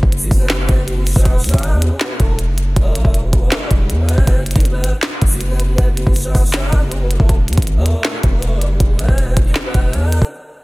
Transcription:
0.03 F#1, kick
0.12 closed hi-hat
0.22 G#1
0.31 F#1, kick, open hi-hat
0.50 snare, clap, closed hi-hat
0.69 F#1, kick, closed hi-hat
0.88 closed hi-hat
1.07 closed hi-hat
1.16 F#1, kick
1.25 E1, kick, closed hi-hat
1.44 E2, closed hi-hat
1.49 closed hi-hat
1.54 G#1, kick, closed hi-hat
1.58 closed hi-hat
1.63 closed hi-hat
1.73 E2
1.82 closed hi-hat
2.01 snare, clap, closed hi-hat
2.20 E1, kick, closed hi-hat
2.39 closed hi-hat
2.48 F#1
2.58 closed hi-hat
2.76 E1, kick, closed hi-hat
2.95 B1, closed hi-hat
3.05 E1, kick
3.14 closed hi-hat
3.33 E1, kick, closed hi-hat
3.52 snare, clap, closed hi-hat
3.71 E1, kick, closed hi-hat
3.90 E2, closed hi-hat
4.09 closed hi-hat
4.18 E1, kick
4.27 F#1, kick, closed hi-hat
4.46 closed hi-hat
4.51 closed hi-hat
4.56 F#1, kick, closed hi-hat
4.60 closed hi-hat
4.65 closed hi-hat
4.84 G#1, closed hi-hat
5.03 snare, clap, closed hi-hat
5.22 F#1, kick, closed hi-hat
5.41 closed hi-hat
5.60 closed hi-hat
5.78 F#1, kick, closed hi-hat
5.97 closed hi-hat
6.07 F#1, kick
6.16 closed hi-hat
6.25 G#1
6.35 F#1, kick, open hi-hat
6.54 snare, clap, closed hi-hat
6.73 F#1, kick, closed hi-hat
6.92 closed hi-hat
7.11 closed hi-hat
7.20 F#1, kick
7.29 E1, kick, closed hi-hat
7.48 E2, closed hi-hat
7.53 closed hi-hat
7.58 G#1, kick, closed hi-hat
7.62 closed hi-hat
7.67 closed hi-hat
7.76 E2
7.86 closed hi-hat
8.04 snare, clap, closed hi-hat
8.23 E1, kick, closed hi-hat
8.42 closed hi-hat
8.52 F#1
8.61 closed hi-hat
8.80 E1, kick, closed hi-hat
8.99 B1, closed hi-hat
9.09 E1, kick
9.18 closed hi-hat
9.37 E1, kick, closed hi-hat
9.55 snare, clap, closed hi-hat
9.74 E1, kick, closed hi-hat
9.93 E2, closed hi-hat
10.12 closed hi-hat
10.22 E1, kick

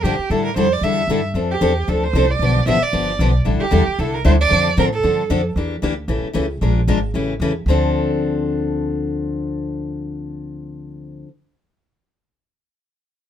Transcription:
0.03 G2 D3 F3 A#3 D4 G4
0.18 muted upright bass stroke
0.30 A2 D3 G3 D4 E4 A4
0.44 A#4
0.56 F2 D3 G3 D4 E4 A4 C5
0.72 D5
0.81 E2 D3 G3 D4 E4 A4 E5
1.08 G2 D3 G3 D4 E4 A4
1.34 F2 F3 C4 D4 A4
1.51 G4
1.61 E2 F3 C4 D4 A4
1.88 D2 F3 C4 D4 A4
2.04 C5
2.13 C2 F3 C4 D4 A4
2.30 D5
2.39 B1 D3 F3 B3 D4 G4
2.66 A1 D3 F3 B3 D4 G4 E5
2.81 D5, muted upright bass stroke
2.92 G1 D3 F3 B3 D4 G4
3.19 B1 D3 F3 B3 D4 G4
3.45 A1 D3 G3 D4 E4 A4
3.60 G4, muted upright bass stroke
3.71 E2 D3 G3 D4 E4 A4
3.87 muted upright bass stroke
3.99 C2 D3 G3 D4 E4 A4
4.14 A#4
4.25 D2 D3 G3 D4 E4 A4 C5
4.41 D5
4.49 F2 D3 F3 C4 D4 A4
4.77 A2 D3 F3 C4 D4 A4 A#4
4.92 A4
5.03 G2 D3 F3 C4 D4 A4
5.30 F2 D3 F3 C4 D4 A4
5.56 E2 E3 A#3 D4 G4
5.82 D2 E3 A#3 D4 G4
6.08 A1 C#3 E3 A3 C#4 G4
6.23 muted upright bass stroke
6.33 C#2 C#3 E3 A3 C#4 G4
6.61 A#1 F3 G#3 D4 F4 A#4
6.87 G#1 F3 G#3 D4 F4 A#4
7.14 A1 C#3 E3 A3 C#4 G4
7.40 E2 C#3 E3 A3 C#4 G4
7.66 D2 D3 F3 C4
7.70 D4 A4

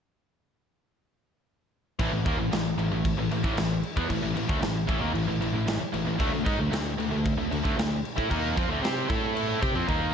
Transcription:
1.99 A1 A2 E3, kick, crash
2.11 A1 A2 E3
2.25 D#2 D#3 A#3, kick, crash
2.37 A1 A2 E3
2.51 A1 A2 E3, snare, crash
2.77 A1 A2 E3, crash
2.91 A1 A2 E3
3.05 kick, crash
3.17 A1 A2 E3
3.31 A1 A2 E3, crash
3.43 A1 A2 E3, kick
3.56 A1 A2 E3, snare, crash
3.83 crash
3.96 E2 E3 B3, kick
4.09 A1 A2 E3, kick, crash
4.22 A1 A2 E3
4.36 A1 A2 E3, crash
4.48 D2 D3 A3, kick
4.62 A1 A2 E3, snare, crash
4.87 A1 A2 E3, kick, crash
5.01 D#2 D#3 A#3
5.14 A1 A2 E3, crash
5.28 A1 A2 E3
5.40 A1 A2 E3, crash
5.54 A1 A2 E3
5.67 A1 A2 E3, snare, crash
5.82 muted distorted electric guitar stroke
5.94 A1 A2 E3, crash
6.07 A1 A2 E3
6.19 D2 D3 A3, kick, crash
6.33 D2 D3 A3
6.45 G#2 G#3 D#4, kick, crash
6.59 D2 D3 A3
6.72 D2 D3 A3, snare, crash
6.99 D2 D3 A3, crash
7.11 D2 D3 A3
7.26 kick, crash
7.38 D2 D3 A3
7.51 D2 D3 A3, crash
7.63 D2 D3 A3, kick
7.77 D2 D3 A3, snare, crash
8.05 crash
8.17 A2 A3 E4, kick
8.29 D#2 D#3 A#3 D#4, kick, crash
8.56 F2 F3 C4, kick, crash
8.69 D2 D3 A3
8.82 C3 C4 G4 C5, snare, crash
9.10 A2 A3 E4 A4, kick, crash
9.37 crash
9.62 C3 C4 G4, kick, crash
9.75 F2 F3 C4
9.89 D#2 D#3 A#3 D#4, kick

